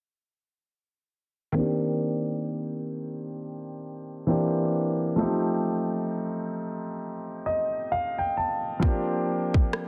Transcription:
1.52 grand piano D#3 A#3 C4
1.57 grand piano D4 G4
4.27 grand piano E3 A#3 C4 D4 G4
5.16 grand piano F3 A3 C4
5.21 grand piano D#4 G4
7.46 grand piano D#5
7.92 grand piano F5
8.18 grand piano G5
8.37 grand piano A5
8.80 grand piano F3 A#3 C4, kick
8.84 grand piano D4 G4
9.54 kick
9.73 cross-stick

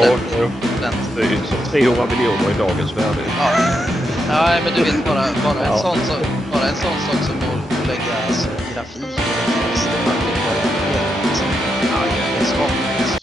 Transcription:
0.03 picked electric bass C2, distorted electric guitar C3 G3, snare, open hi-hat
0.17 picked electric bass F2, kick
0.32 picked electric bass G2, distorted electric guitar C3 G3, kick, open hi-hat
0.47 picked electric bass C2
0.61 picked electric bass C2, distorted electric guitar C3 G3, snare, open hi-hat
0.77 picked electric bass G2, kick
0.92 picked electric bass C2, distorted electric guitar C3 G3, kick, open hi-hat
1.06 picked electric bass C2
1.21 picked electric bass C2, distorted electric guitar C3 G3, snare, open hi-hat
1.36 picked electric bass F2, kick
1.51 picked electric bass G2, distorted electric guitar C3 G3, kick, open hi-hat
1.65 picked electric bass C2
1.80 picked electric bass C2, distorted electric guitar C3 G3, snare, open hi-hat
1.95 picked electric bass G2, kick
2.10 picked electric bass G1, distorted electric guitar G2 D3 G3, kick, open hi-hat
2.25 picked electric bass G1
2.39 picked electric bass G1, distorted electric guitar G2 D3, snare, open hi-hat
2.54 picked electric bass C2, kick
2.68 picked electric bass D2, distorted electric guitar G2 D3, kick, open hi-hat
2.85 picked electric bass G1
2.98 picked electric bass G1, distorted electric guitar G2 D3, snare, open hi-hat
3.13 picked electric bass F1, kick
3.28 picked electric bass F1, distorted electric guitar F2 C3 F3, open hi-hat
3.44 picked electric bass F1
3.57 picked electric bass F1, distorted electric guitar F2 C3, snare, open hi-hat
3.72 picked electric bass A1, kick
3.87 picked electric bass C2, distorted electric guitar F2 C3, kick, snare
4.03 picked electric bass F1, snare
4.18 picked electric bass F1, distorted electric guitar F2 C3, snare
4.32 picked electric bass B1, snare
4.46 picked electric bass C2, distorted electric guitar C3 G3 C4, kick, open hi-hat
4.62 picked electric bass C2
4.76 picked electric bass C2, distorted electric guitar C3 G3, snare, open hi-hat
4.91 picked electric bass F2, kick
5.06 picked electric bass G2, distorted electric guitar C3 G3, kick, open hi-hat
5.21 picked electric bass C2
5.34 picked electric bass C2, distorted electric guitar C3 G3, snare, open hi-hat
5.50 picked electric bass G2, kick
5.65 picked electric bass C2, distorted electric guitar C3 G3, kick, open hi-hat
5.79 picked electric bass C2
5.93 picked electric bass C2, distorted electric guitar C3 G3, snare, open hi-hat
6.09 picked electric bass F2, kick
6.23 picked electric bass G2, distorted electric guitar C3 G3, kick, open hi-hat
6.38 picked electric bass C2
6.53 picked electric bass C2, distorted electric guitar C3 G3, snare, open hi-hat
6.68 picked electric bass F1, kick
6.82 picked electric bass G1, distorted electric guitar G2 D3 G3, kick, open hi-hat
6.95 picked electric bass G1
7.10 picked electric bass G1, distorted electric guitar G2 D3, snare, open hi-hat
7.26 picked electric bass C2, kick
7.41 picked electric bass D2, distorted electric guitar G2 D3, kick, open hi-hat
7.55 picked electric bass G1
7.70 picked electric bass G1, distorted electric guitar G2 D3, snare, open hi-hat
7.85 picked electric bass F1, kick
7.99 picked electric bass F1, distorted electric guitar F2 C3 F3, open hi-hat
8.14 picked electric bass F1
8.28 picked electric bass F1, distorted electric guitar F2 C3, snare, open hi-hat
8.44 picked electric bass A1, kick
8.59 kick, crash
9.03 overdriven electric guitar C4 C5
9.17 picked electric bass A#1, distorted electric guitar A#2 D3 F3 A#3 D4, overdriven electric guitar D4 D5, kick, crash
9.33 picked electric bass A#1, crash
9.47 picked electric bass D2, distorted electric guitar A#2 F3 A#3, overdriven electric guitar E4 E5, snare, crash
9.61 picked electric bass A#2, distorted electric guitar A#2 D3 F3 A#3 D4, overdriven electric guitar F4 F5, kick, crash
9.76 picked electric bass A#1, distorted electric guitar A#2 F3 A#3, overdriven electric guitar D4 D5, kick, crash
9.91 picked electric bass A#1, crash
9.99 overdriven electric guitar C4 C5
10.06 picked electric bass A#1, distorted electric guitar A#2 F3 A#3, snare, crash
10.21 picked electric bass D2, overdriven electric guitar B3 B4, kick, crash
10.35 picked electric bass G1, distorted electric guitar G2 D3 G3 B3 D4, kick, crash
10.50 picked electric bass G1, overdriven electric guitar D4 D5, crash
10.64 picked electric bass G1, distorted electric guitar G2 D3 G3, snare, crash
10.78 picked electric bass G1, distorted electric guitar G2 D3 G3 B3 D4, overdriven electric guitar D4 D5, kick, crash
10.94 picked electric bass G1, distorted electric guitar G2 D3 G3, kick, crash
11.08 crash
11.23 picked electric bass G1, distorted electric guitar G2 D3 G3, snare, crash
11.38 picked electric bass B1, overdriven electric guitar C4 C5, kick, crash
11.51 picked electric bass C2, distorted electric guitar C3 G3 C4 E4, overdriven electric guitar D4 D5, kick, crash
11.65 picked electric bass C2, crash
11.81 picked electric bass E2, distorted electric guitar C3 G3 C4, overdriven electric guitar E4 E5, snare, crash
11.95 picked electric bass C3, distorted electric guitar C3 G3 C4 E4, overdriven electric guitar F4 F5, kick, crash
12.10 picked electric bass C2, distorted electric guitar C3 G3 C4, overdriven electric guitar E4, kick, crash
12.14 overdriven electric guitar E5
12.25 picked electric bass C2, crash
12.35 picked electric bass C2, distorted electric guitar C4, overdriven electric guitar D4 D5
12.39 distorted electric guitar C3 G3, snare, crash
12.54 picked electric bass E2, overdriven electric guitar C4 C5, kick, crash
12.68 picked electric bass C2, distorted electric guitar C3 G3 C4 E4, kick, crash
12.82 picked electric bass C2, crash
12.86 overdriven electric guitar E4 E5
12.97 picked electric bass C2, distorted electric guitar C3 G3 C4, snare, crash
13.13 picked electric bass C2, distorted electric guitar C4 E4, overdriven electric guitar E4, kick, crash

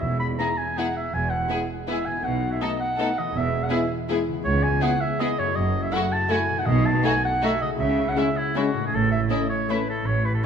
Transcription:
Already playing: harp E3 B3 E4 G#4
0.00 double bass section E1, cello section E2, timpani E2, oboe E5
0.20 oboe B5
0.38 french horn section G#3 E4, viola section B3, violin section E4 G#4, oboe A#5
0.58 oboe G#5
0.76 french horn section G#3 E4, viola section B3, violin section E4 G#4, oboe F#5
0.97 oboe E5
1.13 double bass section E1, cello section E2, oboe G#5
1.30 oboe F#5
1.49 french horn section G#3 E4, viola section B3, violin section E4 G#4
1.88 french horn section G#3 E4, viola section B3, violin section E4 G#4, oboe E5
2.06 harp B2, oboe G#5
2.11 harp B3
2.16 harp D#4
2.20 cello section B2, harp A4
2.24 double bass section B1, oboe F#5
2.52 oboe E5
2.61 french horn section A3 D#4, viola section B3, violin section D#4 A4, oboe D#5
2.80 oboe F#5
2.98 french horn section A3 D#4, viola section B3, violin section D#4 A4
3.18 harp E3, oboe D#5
3.22 harp B3
3.27 harp E4
3.32 double bass section E1, cello section E2, harp G#4
3.37 oboe E5
3.64 oboe F#5
3.70 french horn section G#3 E4, viola section B3, violin section E4 G#4, oboe E5
4.09 french horn section G#3 E4, viola section B3, violin section E4 G#4
4.28 harp C#3
4.33 harp B3
4.38 harp E4
4.42 cello section C#2, double bass section C#2, harp G#4, oboe C#5
4.63 oboe G#5
4.82 viola section B3, french horn section B3 E4, violin section E4 G#4, oboe F#5
5.01 oboe E5
5.20 viola section B3, french horn section B3 E4, violin section E4 G#4, oboe D#5
5.39 harp F#2, oboe C#5
5.43 harp A3
5.48 harp E4
5.52 cello section F#2, harp F#4, oboe D#5
5.56 double bass section F#1
5.83 oboe E5
5.92 french horn section A3 E4, viola section A3, violin section E4 F#4, oboe F#5
6.13 oboe A5
6.29 viola section A3, french horn section A3 E4, violin section E4 F#4, oboe G#5
6.49 harp B2
6.53 harp A3
6.58 harp D#4, oboe F#5
6.63 timpani B2, harp F#4, oboe D#5
6.67 double bass section B1, cello section B2
6.86 oboe A5
7.03 french horn section A3 F#4, viola section A3, violin section D#4 F#4, oboe G#5
7.25 oboe F#5
7.42 french horn section A3 F#4, viola section A3, violin section D#4 F#4, oboe E5
7.61 harp C#3, oboe D#5
7.66 harp G#3
7.70 harp C#4
7.75 harp E4
7.80 double bass section C#2, cello section C#3, oboe E5
8.09 oboe F#5
8.15 french horn section G#3 C#4, viola section G#3, violin section C#4 E4, oboe E5
8.38 oboe E4
8.55 viola section G#3, french horn section G#3 C#4, violin section C#4 E4, oboe F#4
8.74 harp A2
8.79 harp A3
8.83 harp C#4, oboe G#4
8.88 harp E4
8.92 double bass section A1, cello section A2, oboe A4
9.12 oboe E5
9.29 viola section A3, french horn section A3 C#4, violin section C#4 E4, oboe D#5
9.50 oboe C#5
9.69 viola section A3, french horn section A3 C#4, violin section C#4 E4, oboe B4
9.90 oboe A4
10.05 double bass section A1, cello section A2, oboe C#5
10.25 oboe B4
10.35 oboe A4

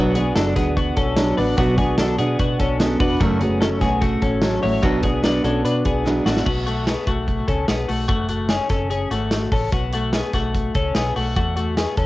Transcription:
Already playing: fingered electric bass B1, steel-string acoustic guitar B2 F#3 B3 D4 F#4, clean electric guitar B3 F#4
0.15 clean electric guitar B3 G#4, steel-string acoustic guitar B3 D4 F#4, closed hi-hat
0.35 fingered electric bass F#1, steel-string acoustic guitar F#3 B3 D4 F#4, clean electric guitar D4 A4, snare, closed hi-hat
0.56 fingered electric bass D2, clean electric guitar B3 G#4, steel-string acoustic guitar B3 D4 F#4, kick, snare, closed hi-hat
0.77 clean electric guitar B3 F#4, kick, closed hi-hat
0.97 fingered electric bass B1, clean electric guitar C#4 A4, kick, closed hi-hat
1.17 steel-string acoustic guitar F#3 B3 D4 F#4, snare, closed hi-hat
1.37 fingered electric bass A1, steel-string acoustic guitar B3 D4 F#4, clean electric guitar D4 B4, open hi-hat
1.57 fingered electric bass B1, steel-string acoustic guitar B2 F#3 B3 D4 F#4, clean electric guitar B3 F#4, kick, closed hi-hat
1.77 clean electric guitar B3 G#4, steel-string acoustic guitar B3 D4 F#4, kick, closed hi-hat
1.98 steel-string acoustic guitar F#3 B3 D4 F#4, clean electric guitar D4 A4, snare, closed hi-hat
2.18 fingered electric bass B2, clean electric guitar B3 G#4, steel-string acoustic guitar B3 D4 F#4, closed hi-hat
2.39 fingered electric bass B2, clean electric guitar B3 F#4, kick, closed hi-hat
2.60 fingered electric bass B1, clean electric guitar C#4 A4, kick, closed hi-hat
2.79 steel-string acoustic guitar F#3 B3 D4 F#4, snare, closed hi-hat
3.00 fingered electric bass E1, steel-string acoustic guitar B3 D4 F#4, clean electric guitar D4 B4, kick, open hi-hat
3.20 fingered electric bass F#1, steel-string acoustic guitar F#2 C#3 F#3 A3 C#4 F#4, clean electric guitar A3 F#4, kick, closed hi-hat
3.41 steel-string acoustic guitar F#3 A3 C#4 F#4, clean electric guitar B3 G#4, closed hi-hat
3.61 steel-string acoustic guitar F#3 A3 C#4 F#4, clean electric guitar C#4 A4, snare, closed hi-hat
3.80 fingered electric bass B1, steel-string acoustic guitar F#3 A3 C#4 F#4, clean electric guitar B3 G#4, kick, snare, closed hi-hat
4.02 clean electric guitar A3 F#4, kick, closed hi-hat
4.22 fingered electric bass A1, clean electric guitar C#4 A4, kick, closed hi-hat
4.42 steel-string acoustic guitar F#3 A3 C#4 F#4, snare, closed hi-hat
4.62 fingered electric bass A1, steel-string acoustic guitar F#3 A3 C#4 F#4, clean electric guitar E4 C#5, open hi-hat
4.82 fingered electric bass B1, steel-string acoustic guitar B2 F#3 B3 D4 F#4, clean electric guitar B3 F#4, kick, closed hi-hat
5.03 clean electric guitar B3 G#4, steel-string acoustic guitar B3 D4 F#4, kick, closed hi-hat
5.23 steel-string acoustic guitar F#3 B3 D4 F#4, clean electric guitar D4 B4, snare, closed hi-hat
5.43 fingered electric bass B1, steel-string acoustic guitar B3 D4 F#4, clean electric guitar C#4 A4, closed hi-hat
5.65 fingered electric bass B2, clean electric guitar D4 B4, closed hi-hat
5.85 fingered electric bass B1, clean electric guitar B3 G#4, kick, closed hi-hat
6.05 steel-string acoustic guitar F#3 B3 D4 F#4, snare
6.25 fingered electric bass A1, clean electric guitar A3 F#4, steel-string acoustic guitar B3 D4 F#4, snare
6.37 snare
6.46 fingered electric bass B1, clean electric guitar B3 F#4, kick, crash
6.67 clean electric guitar A3 F#4, closed hi-hat
6.87 clean electric guitar B3 G#4, snare, closed hi-hat
7.07 fingered electric bass B1, clean electric guitar A3 F#4, kick, closed hi-hat
7.28 kick, closed hi-hat
7.48 fingered electric bass C#2, clean electric guitar C#4 A4, kick, closed hi-hat
7.68 fingered electric bass B1, clean electric guitar B3 G#4, snare, closed hi-hat
7.88 fingered electric bass B1, clean electric guitar A3 F#4, open hi-hat
8.08 fingered electric bass F#1, clean electric guitar A3 F#4, kick, closed hi-hat
8.29 clean electric guitar A3 F#4, closed hi-hat
8.49 clean electric guitar C#4 G#4, snare, closed hi-hat
8.69 fingered electric bass F#1, clean electric guitar C#4 A4, kick, snare, closed hi-hat
8.90 clean electric guitar C#4 G#4, closed hi-hat
9.11 fingered electric bass G#1, clean electric guitar A3 F#4, closed hi-hat
9.31 snare, closed hi-hat
9.52 fingered electric bass A1, clean electric guitar C#4 A4, kick, open hi-hat
9.72 fingered electric bass B1, clean electric guitar B3 F#4, kick, closed hi-hat
9.93 clean electric guitar A3 F#4, closed hi-hat
10.13 clean electric guitar B3 G#4, snare, closed hi-hat
10.33 fingered electric bass B1, clean electric guitar A3 F#4, kick, snare, closed hi-hat
10.55 kick, closed hi-hat
10.75 fingered electric bass C#2, clean electric guitar C#4 A4, kick, closed hi-hat
10.95 fingered electric bass B1, clean electric guitar B3 G#4, snare, closed hi-hat
11.16 fingered electric bass B1, clean electric guitar A3 F#4, open hi-hat
11.36 fingered electric bass E2, clean electric guitar A3 F#4, kick, closed hi-hat
11.57 clean electric guitar A3 F#4, closed hi-hat
11.77 clean electric guitar B3 G#4, snare, closed hi-hat
11.97 fingered electric bass E2, clean electric guitar C#4 A4, kick, closed hi-hat

